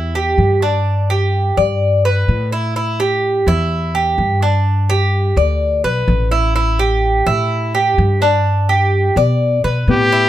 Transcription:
Already playing: upright bass E2, cuban tres E4
0.15 cuban tres G4
0.38 upright bass G2
0.62 cuban tres D4
1.10 cuban tres G4
1.57 upright bass G2, cuban tres D5
2.05 cuban tres B4
2.28 upright bass A2
2.52 cuban tres E4
2.76 cuban tres E4
3.00 cuban tres G4
3.47 upright bass E2, cuban tres E4
3.95 cuban tres G4
4.18 upright bass G2
4.42 cuban tres D4
4.90 cuban tres G4
5.36 upright bass D2, cuban tres D5
5.84 upright bass B1, cuban tres B4
6.08 upright bass A1
6.31 cuban tres E4
6.56 cuban tres E4
6.79 cuban tres G4
7.26 upright bass A2, cuban tres E4
7.75 cuban tres G4
7.98 upright bass G2
8.22 cuban tres D4
8.69 cuban tres G4
9.16 upright bass B2, cuban tres D5
9.64 upright bass B2, cuban tres B4
9.87 upright bass A2, nylon-string guitar B3, trumpet G4
10.12 cuban tres E4

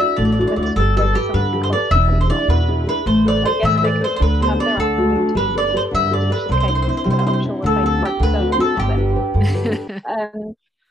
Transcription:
0.00 nylon-string guitar D4 E4 F#4, mandolin E5
0.16 upright bass A1, nylon-string guitar A3, mandolin D5
0.25 mandolin D5
0.32 mandolin D5
0.38 nylon-string guitar D4 E4 F#4, mandolin D5
0.47 mandolin D5
0.56 upright bass D2, nylon-string guitar D4 E4 F#4, mandolin D5
0.63 mandolin D5
0.76 upright bass G1, nylon-string guitar G3, mandolin A4
0.96 nylon-string guitar G4 A4 B4, mandolin A4
1.14 nylon-string guitar G4 A4 B4, mandolin G4
1.34 upright bass G2, nylon-string guitar D3, mandolin B4
1.53 nylon-string guitar G4 A4 B4
1.63 mandolin C5
1.72 nylon-string guitar G4 A4 B4, mandolin D5
1.91 upright bass E1, nylon-string guitar E3, mandolin E5
2.11 nylon-string guitar D4 E4 G#4
2.21 mandolin C5
2.30 nylon-string guitar D4 E4 G#4, mandolin D5
2.48 upright bass E2, nylon-string guitar B2, mandolin B4
2.68 nylon-string guitar D4 E4 G#4
2.86 nylon-string guitar D4 E4 G#4, mandolin B4
3.06 upright bass A1, nylon-string guitar A3, mandolin C5
3.25 nylon-string guitar A4 B4 C5, mandolin D5
3.44 nylon-string guitar A4 B4 C5, mandolin C5
3.62 upright bass A2, nylon-string guitar E3, mandolin E5
3.77 mandolin E5
3.82 nylon-string guitar A4 B4 C5, mandolin D5
4.00 nylon-string guitar A4 B4 C5, mandolin C5
4.16 nylon-string guitar D3, mandolin C5
4.21 upright bass D2, mandolin B4
4.40 nylon-string guitar B3 D4 G4, mandolin C5
4.59 nylon-string guitar B3 D4 G4, mandolin D5
4.77 upright bass D2, nylon-string guitar D3, mandolin A4
4.97 nylon-string guitar A3 D4 F#4
5.15 nylon-string guitar A3 D4 F#4
5.35 upright bass G1, nylon-string guitar G3, mandolin B4
5.54 nylon-string guitar G4 A4 B4, mandolin D5
5.73 nylon-string guitar G4 A4 B4, mandolin C5
5.91 upright bass G2, nylon-string guitar D3, mandolin E5
6.11 nylon-string guitar G4 A4 B4, mandolin D5
6.30 nylon-string guitar G4 A4 B4, mandolin B4
6.49 upright bass C2, nylon-string guitar C3, mandolin C5
6.60 mandolin C5
6.68 nylon-string guitar C4 D4 E4, mandolin C5
6.75 mandolin C5
6.82 mandolin C5
6.87 nylon-string guitar C4 D4 E4, mandolin C5
6.97 mandolin C5
7.04 upright bass C3, nylon-string guitar G3, mandolin C5
7.10 mandolin C5
7.19 mandolin C5
7.26 nylon-string guitar C4 D4 E4, mandolin C5
7.33 mandolin C5
7.44 nylon-string guitar C4 D4 E4
7.62 upright bass D2, nylon-string guitar D3, mandolin A4
7.82 nylon-string guitar C4 D4 G4, mandolin A4
8.01 nylon-string guitar C4 D4 G4
8.05 mandolin G4
8.20 upright bass D2, nylon-string guitar D3, mandolin B4
8.39 nylon-string guitar C4 D4 F#4
8.52 mandolin C5
8.57 nylon-string guitar C4 D4 F#4, mandolin A4
8.77 upright bass G1, nylon-string guitar G3, mandolin G4
8.97 nylon-string guitar D4 G4 B4
9.15 nylon-string guitar D4 G4 B4
9.34 upright bass G2, nylon-string guitar D3
9.54 nylon-string guitar D4 G4 B4
9.73 nylon-string guitar D4 G4 B4

